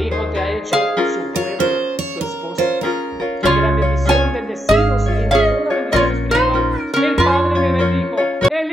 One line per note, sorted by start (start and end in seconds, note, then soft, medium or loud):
0.00 0.53 D#2 loud
0.00 0.11 D#4 medium
0.00 0.12 G#4 medium
0.00 0.11 A#4 medium
0.00 0.31 A#4 medium
0.00 0.10 C5 medium
0.00 0.32 F#5 medium
0.11 0.34 D#4 soft
0.11 0.34 G#4 soft
0.11 0.35 C5 medium
0.35 0.73 D#4 medium
0.35 0.72 G#4 medium
0.35 0.73 A#4 medium
0.35 0.70 C5 medium
0.72 0.96 D#4 soft
0.72 0.95 G#4 soft
0.72 2.79 G#4 medium
0.72 0.96 C5 medium
0.72 2.79 F5 loud
0.97 1.35 C#4 medium
0.97 1.34 F4 medium
0.97 1.35 G#4 medium
0.97 1.33 A#4 medium
1.35 1.58 C#4 soft
1.35 1.59 F4 soft
1.35 1.59 A#4 medium
1.35 1.60 C#5 loud
1.59 2.60 C#4 medium
1.59 2.59 F4 medium
1.59 2.61 G#4 medium
1.59 2.57 A#4 medium
1.59 1.95 C5 medium
1.99 2.20 C#5 medium
2.21 2.56 A#4 medium
2.58 2.83 C#4 soft
2.58 2.83 F4 medium
2.58 2.82 A#4 medium
2.58 2.81 C5 medium
2.81 3.20 C#4 medium
2.81 3.20 F4 medium
2.81 3.21 G#4 medium
2.81 3.40 A#4 medium
2.81 3.19 A#4 medium
3.20 3.42 C#4 medium
3.20 3.42 F4 medium
3.20 3.44 A#4 medium
3.43 4.25 C#2 medium
3.43 3.82 C#4 medium
3.43 3.81 F4 medium
3.43 4.04 F4 medium
3.43 3.82 G#4 medium
3.43 3.81 C#5 medium
3.43 4.09 C#5 loud
3.82 4.05 C#4 soft
3.82 4.06 F4 soft
3.82 4.06 C#5 medium
4.05 5.08 C#4 medium
4.05 5.07 F4 medium
4.05 5.06 G#4 medium
4.05 5.06 C#5 medium
4.05 4.72 G#5 loud
4.11 4.67 C#5 medium
4.69 5.50 G#1 loud
4.69 5.28 G#4 medium
4.69 5.18 F5 loud
5.06 5.30 C#4 soft
5.06 5.31 F4 soft
5.06 5.30 C#5 medium
5.18 5.31 D#5 loud
5.31 5.70 C#4 medium
5.31 5.69 F4 medium
5.31 5.69 G#4 medium
5.31 5.69 C#5 medium
5.31 5.95 D#5 medium
5.35 5.91 G#4 medium
5.70 5.91 C#4 soft
5.70 5.92 F4 medium
5.70 5.92 C#5 medium
5.92 6.74 A#1 loud
5.92 6.31 C#4 medium
5.92 6.31 F4 medium
5.92 6.31 A#4 medium
5.92 6.03 C#5 medium
5.92 6.32 C#5 medium
5.96 6.06 F4 medium
6.31 6.54 C#4 soft
6.31 6.91 D#4 medium
6.31 6.54 F4 medium
6.31 6.80 C5 medium
6.54 7.57 C#4 medium
6.54 7.56 F4 medium
6.54 7.79 A#4 medium
6.80 6.93 A#4 medium
6.94 7.17 C#4 medium
6.94 7.16 A#4 medium
7.18 7.98 F2 loud
7.18 8.15 F4 medium
7.18 8.14 C#5 medium
7.55 7.78 C#4 soft
7.55 7.79 F4 soft
7.55 7.78 C#5 medium
7.79 8.18 C#4 medium
7.79 8.17 F4 medium
7.79 8.17 A#4 medium
7.79 8.16 C#5 medium
8.17 8.42 C#4 soft
8.17 8.41 F4 medium
8.17 8.41 C#5 medium
8.41 8.48 A#1 loud
8.41 8.48 F#4 medium
8.41 8.48 A#4 medium
8.41 8.48 C#5 medium
8.41 8.48 D#5 medium